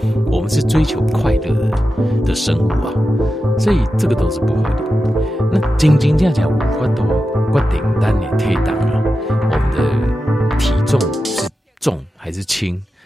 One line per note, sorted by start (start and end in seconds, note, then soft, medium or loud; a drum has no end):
0.00 0.11 A2 medium
0.00 0.22 E4 medium
0.00 0.22 G4 medium
0.00 0.27 G4 medium
0.00 0.23 A4 medium
0.00 0.23 C5 medium
0.00 0.26 C5 medium
0.00 0.25 A5 medium
0.15 0.23 A2 medium
0.15 0.27 G4 medium
0.15 0.27 A4 medium
0.15 0.27 C5 medium
0.26 0.35 A1 medium
0.26 1.20 D4 medium
0.26 1.20 E4 medium
0.26 1.24 E4 medium
0.26 1.20 F#4 medium
0.26 1.96 C5 medium
0.26 1.20 C5 medium
0.26 1.24 F#5 medium
0.52 0.60 A2 medium
0.52 0.70 E4 loud
0.52 0.71 F#4 loud
0.52 0.71 C5 loud
0.64 0.72 A2 loud
0.76 0.84 A1 medium
0.76 clap loud
0.89 1.19 E4 medium
0.89 1.19 F#4 medium
0.89 1.19 C5 medium
1.00 1.09 A2 medium
1.13 1.21 A2 medium
1.24 1.33 A1 medium
1.24 1.93 E4 medium
1.24 1.93 G4 medium
1.24 1.97 G4 medium
1.24 1.94 A4 medium
1.24 1.94 C5 medium
1.24 4.15 A5 medium
1.49 1.57 A2 medium
1.49 1.62 G4 loud
1.49 1.62 A4 medium
1.49 1.62 C5 loud
1.62 1.69 A2 loud
1.73 1.90 A1 medium
1.73 muted clean electric guitar stroke soft
1.73 clap loud
1.97 2.06 A2 loud
1.97 3.15 B3 medium
1.97 2.38 D4 medium
1.97 3.15 D4 medium
1.97 3.19 D4 medium
1.97 3.16 F#4 medium
1.97 2.37 A4 medium
1.97 3.16 A4 medium
1.97 3.19 B4 medium
1.97 2.38 B4 medium
2.11 2.18 A2 medium
2.22 2.31 A1 medium
2.47 2.55 A2 medium
2.47 2.65 D4 loud
2.47 2.65 A4 medium
2.47 2.65 B4 loud
2.60 2.67 A2 loud
2.71 2.80 A1 medium
2.71 clap loud
2.84 3.14 D4 medium
2.84 3.14 A4 medium
2.84 3.14 B4 medium
2.95 3.04 A2 medium
3.08 3.16 A2 loud
3.19 3.28 A1 medium
3.19 4.12 E4 medium
3.19 4.13 G4 medium
3.19 4.17 G4 medium
3.19 4.13 A4 medium
3.19 5.86 C5 medium
3.19 4.13 C5 medium
3.44 3.53 A2 medium
3.44 3.57 G4 loud
3.44 3.57 A4 medium
3.44 3.57 C5 loud
3.57 3.65 A2 loud
3.68 3.85 A1 medium
3.68 muted clean electric guitar stroke soft
3.68 clap loud
3.93 4.01 A2 medium
4.06 4.13 A2 medium
4.06 4.18 G4 medium
4.06 4.18 A4 medium
4.06 4.18 D5 medium
4.17 4.26 A1 medium
4.17 5.10 D4 medium
4.17 5.10 E4 medium
4.17 5.14 E4 medium
4.17 5.11 F#4 medium
4.17 5.11 C5 medium
4.17 5.14 F#5 medium
4.42 4.50 A2 medium
4.42 4.61 E4 loud
4.42 4.61 F#4 loud
4.42 4.61 C5 loud
4.55 4.62 A2 loud
4.66 4.75 A1 medium
4.66 clap loud
4.79 5.09 E4 medium
4.79 5.10 F#4 medium
4.79 5.09 A4 medium
4.91 4.99 A2 medium
5.04 5.11 A2 loud
5.14 5.24 A1 loud
5.14 5.83 E4 medium
5.14 5.83 G4 medium
5.14 5.88 G4 medium
5.14 5.84 A4 medium
5.14 5.84 C5 medium
5.14 8.05 A5 medium
5.39 5.48 A2 medium
5.39 5.52 G4 loud
5.39 5.52 A4 medium
5.39 5.52 C5 loud
5.53 5.60 A2 loud
5.64 5.80 A1 medium
5.64 muted clean electric guitar stroke soft
5.64 clap loud
5.87 5.97 A2 medium
5.87 7.05 B3 medium
5.87 7.09 D4 medium
5.87 7.05 D4 medium
5.87 6.28 D4 medium
5.87 7.06 F#4 medium
5.87 7.06 A4 loud
5.87 6.28 A4 medium
5.87 7.09 B4 medium
5.87 6.28 B4 medium
6.01 6.09 A2 medium
6.13 6.21 A1 medium
6.37 6.45 A2 loud
6.37 6.56 D4 loud
6.37 6.56 A4 loud
6.37 6.56 D5 loud
6.37 6.49 A5 medium
6.50 6.57 A2 loud
6.50 6.61 F#5 medium
6.61 6.70 A1 medium
6.61 6.84 E5 medium
6.61 clap loud
6.74 7.04 D4 medium
6.74 7.04 A4 medium
6.74 7.04 B4 medium
6.86 6.94 A2 medium
6.86 7.08 D5 medium
6.99 7.06 A2 medium
7.09 7.19 A1 medium
7.09 8.03 E4 medium
7.09 8.03 G4 medium
7.09 8.07 G4 medium
7.09 8.03 A4 medium
7.09 9.76 C5 medium
7.09 8.03 C5 medium
7.34 7.43 A2 medium
7.34 7.47 G4 loud
7.34 7.47 A4 medium
7.34 7.47 C5 loud
7.48 7.55 A2 loud
7.59 7.75 A1 medium
7.59 clap loud
7.84 7.92 A2 loud
7.96 8.04 A2 medium
7.96 8.08 G4 medium
7.96 8.08 A4 medium
7.96 8.08 B4 medium
8.07 8.16 A1 loud
8.07 9.00 D4 medium
8.07 9.01 E4 medium
8.07 9.04 E4 medium
8.07 9.01 F#4 medium
8.07 9.01 C5 medium
8.07 9.04 F#5 medium
8.32 8.40 A2 medium
8.32 8.51 E4 loud
8.32 8.51 F#4 loud
8.32 8.51 C5 loud
8.45 8.52 A2 loud
8.56 8.65 A1 medium
8.56 clap loud
8.69 9.00 E4 medium
8.69 9.00 F#4 medium
8.69 9.00 A4 medium
8.80 8.89 A2 medium
8.93 9.01 A2 loud
9.04 9.14 A1 medium
9.04 9.73 E4 medium
9.04 9.78 G4 medium
9.04 9.74 G4 medium
9.04 9.74 A4 medium
9.04 9.74 C5 medium
9.04 10.98 A5 medium
9.29 9.38 A2 medium
9.29 9.43 G4 loud
9.29 9.43 A4 loud
9.29 9.43 C5 loud
9.42 9.50 A2 loud
9.42 clap soft
9.54 9.70 A1 medium
9.54 muted clean electric guitar stroke soft
9.54 clap loud
9.78 9.87 A2 loud
9.78 10.95 B3 medium
9.78 10.96 D4 medium
9.78 10.18 D4 medium
9.78 10.99 D4 medium
9.78 10.96 F#4 medium
9.78 10.18 A4 medium
9.78 10.96 A4 loud
9.78 10.99 B4 medium
9.78 10.18 B4 medium
9.91 9.99 A2 medium
10.03 10.11 A1 medium
10.27 10.36 A2 medium
10.27 10.46 D4 loud
10.27 10.46 A4 loud
10.27 10.46 B4 loud
10.40 10.48 A2 medium
10.51 10.77 A1 medium
10.51 clap loud
10.65 10.95 D4 medium
10.65 10.95 A4 medium
10.65 10.95 D5 medium
10.76 10.84 A2 loud
10.89 10.96 A2 medium
11.00 11.09 A1 loud
11.00 11.47 C4 medium
11.00 11.47 E4 medium
11.00 11.47 G4 medium
11.00 11.19 G4 loud
11.00 11.47 G4 medium
11.00 11.19 A4 loud
11.00 11.47 A4 medium
11.00 11.47 C5 medium
11.00 11.19 C5 loud
11.00 11.47 A5 medium
11.00 closed hi-hat medium
11.14 closed hi-hat soft
11.25 11.33 A2 medium
11.25 open hi-hat loud
11.25 tambourine medium
11.38 11.45 A2 loud
11.38 11.47 G4 medium
11.38 11.47 A4 medium
11.38 11.47 D5 medium
11.38 cross-stick medium
11.38 closed hi-hat soft